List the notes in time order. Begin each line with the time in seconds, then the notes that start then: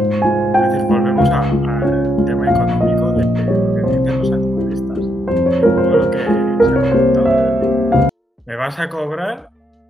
Already playing: G#2 C5
0.22 G#3 F4 G#5
0.54 C4 F4 G5
0.89 G#3 F4
1.18 C#2 F5
1.52 G#3 F4
1.82 C#4 F4 C#5
2.17 G#3 F4
2.47 A#1 F5
2.81 A#3 F4 D#5
3.16 A#1
3.48 G3 G4 C#5
3.84 C2 C5
4.23 G3 G4
4.57 E4 G4
4.96 G3 G4
5.28 F2 C5
5.46 C#5
5.63 G#3 C4 F4 A#4
5.78 C5
5.94 A#4
6.26 G#3 C4 F4 G#4
6.60 C2 A#4
6.76 C#5
6.92 A#3 C4 G4 C5
7.25 E5
7.61 A#3 C4 G4
7.92 C#2 F5